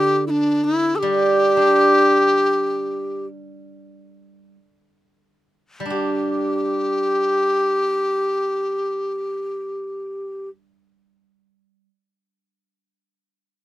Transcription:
Already playing: D3 G4
0.27 D4 E4
0.64 E4
0.96 G4 A4
1.02 G3
1.57 D4
5.80 G3
5.86 D4
5.90 G4

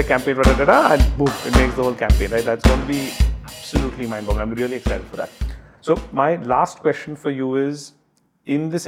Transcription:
0.18 hi-hat pedal, open hi-hat
0.44 kick, snare, clap, hi-hat pedal, open hi-hat
0.73 hi-hat pedal, open hi-hat
1.00 kick, hi-hat pedal, open hi-hat
1.27 clap, hi-hat pedal, open hi-hat
1.54 kick, snare, clap, hi-hat pedal, open hi-hat
1.83 hi-hat pedal, open hi-hat
2.10 kick, hi-hat pedal, open hi-hat
2.37 hi-hat pedal, open hi-hat
2.64 kick, snare, clap, hi-hat pedal, open hi-hat
2.92 hi-hat pedal, open hi-hat
3.20 kick, closed hi-hat
3.48 open hi-hat
3.75 kick, snare, closed hi-hat
4.03 open hi-hat
4.30 kick, closed hi-hat
4.57 open hi-hat
4.85 kick, snare, closed hi-hat
5.13 open hi-hat
5.41 kick, closed hi-hat
5.96 kick, snare, closed hi-hat
6.51 kick, closed hi-hat
7.06 kick, snare, closed hi-hat

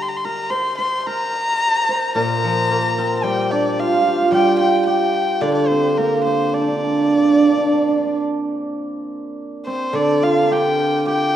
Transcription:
Already playing: G3
0.02 C6
0.09 A#5
0.17 C6
0.25 A#4 A#5
0.50 C5 C6
0.78 C5 C6
1.01 C6
1.07 A#4 A#5
1.89 C5
2.15 A#2 A#4 A#5
2.44 F3
2.71 A#3
2.98 C4 A#4
3.23 G3 G4 G5
3.51 D4 D5
3.79 F4 F5
3.86 F4
3.94 F4
4.01 F4
4.08 F4
4.16 F4
4.22 F4
4.32 G3 G4 G5
4.59 G4 G5
4.86 G4 G5
5.41 D3 D4 D5
5.55 D5
5.68 C4 C5
5.97 A#3 A#4
6.25 C4 C5
6.53 D4 D5
6.61 D4
6.68 D4
6.75 D4
6.84 D4
6.91 D4
6.99 D4
7.07 D4
7.14 D4
7.22 D4
7.29 D4
7.36 D4
7.42 D4
7.50 D4
7.57 D4
7.65 D4
7.73 D4
7.81 D4
7.89 D4
7.97 D4
8.05 D4
9.66 C4 C5
9.93 D3 D4 D5
10.22 F4 F5
10.43 A#4
10.51 G4 G5
11.06 G4 G5

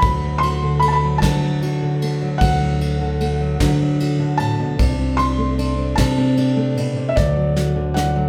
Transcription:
0.00 D2 F#3 B5, kick, ride
0.04 A3 F#4
0.24 F#3
0.38 C6
0.43 F#4, ride
0.63 D3
0.80 A3 B5, ride
0.88 A5
0.93 B5
1.04 F#3
1.18 D3 A5, kick
1.22 D2 F#3 A3 F#4, snare, ride
1.43 F#3
1.62 F#4, ride
1.82 D3
2.02 A3, ride
2.22 F#3
2.38 D2 F#3 F#5, kick, ride
2.42 A3 F#4
2.61 F#3
2.81 F#4, ride
3.01 D3
3.21 A3, ride
3.41 F#3
3.59 D2 D3 F#3 A3 F#4, kick, snare, ride
3.81 F#3
4.00 F#4, ride
4.19 D3
4.37 A2 A5, ride
4.59 B2
4.79 C2 C3 C4 D4, kick, ride
4.99 C4
5.17 D4 C6, ride
5.38 A3
5.59 D4, ride
5.78 C4
5.95 C3 C4 D4 A5, kick, snare, ride
6.18 C4
6.37 D4, ride
6.56 A3
6.77 B2, ride
6.96 C3
7.09 E5
7.16 D2 F#3 A3 F#4 D5, kick, snare
7.36 F#3
7.56 F#4, snare
7.76 D3
7.94 A3 F#5, snare
8.16 F#3

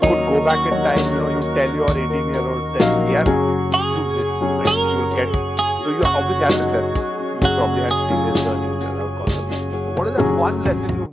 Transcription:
Already playing: C#6
0.02 D#2 D#3 F#3 A#3 C#4 D#4 F#4 A#4 C#5 D#5, kick, closed hi-hat
0.26 C#4 F#4 A#4
0.49 A#3 C#4 F#4 A#4, closed hi-hat
0.71 F#3 D#4 C#5
0.95 D#2 D#3 A#3 C#4 F#4 A#4, snare, closed hi-hat
1.41 A#3 C#4 F#4 A#4, closed hi-hat
1.88 D#2, kick, closed hi-hat
2.10 C#4 F#4 A#4
2.33 A#3 C#4 F#4 A#4, closed hi-hat
2.79 A#1 D#3 F#3 A#3 C#4 D#4 F#4 A#4 F5, snare, closed hi-hat
3.25 F#1 F#3 C#4 F#4 G#4 C#5 F#5, kick, closed hi-hat
3.48 C#4 F#4 G#4
3.71 F#3 C#4 F#4 G#4, closed hi-hat
3.94 C#4 F#4 G#4
4.17 F#3 C#4 F#4 G#4, closed hi-hat
4.41 F#3 C#4 G#4
4.64 F#1 F#3 C#4 F#4 G#4 A#4, snare, closed hi-hat
5.10 F#3 C#4 F#4 G#4, closed hi-hat
5.34 G#4, kick
5.57 G#4, closed hi-hat
5.79 C#4 F#4 G#4
6.02 F#1 F#3 C#4 F#4 G#4, kick, closed hi-hat
6.49 F#3 C#4 D#4 F#4 G#4, snare, closed hi-hat
6.95 F#3 C#4 F#4 G#4 G#5, kick, closed hi-hat
7.18 C#4 F#4 G#4
7.41 F#1 F#3 C#4 F#4 G#4, kick, closed hi-hat
7.65 C#4 F#4 G#4
7.87 F#3 C#4 F#4 G#4, closed hi-hat
8.10 F#3 C#4 F4
8.33 F#1 F#3 C#4 F#4 G#4, snare, closed hi-hat
8.80 F#3 C#4 F#4 G#4, closed hi-hat
9.27 F#1, kick, snare
9.49 C#4 F#4 G#4, snare
9.72 F#3 C#4 F#4 G#4
9.97 high tom
10.17 F#1 F#3 C#4 F#4 G#4, mid tom
10.64 G#1 F#3 C#4 F#4 G#4, floor tom
10.88 C#4 F#4 G#4, floor tom

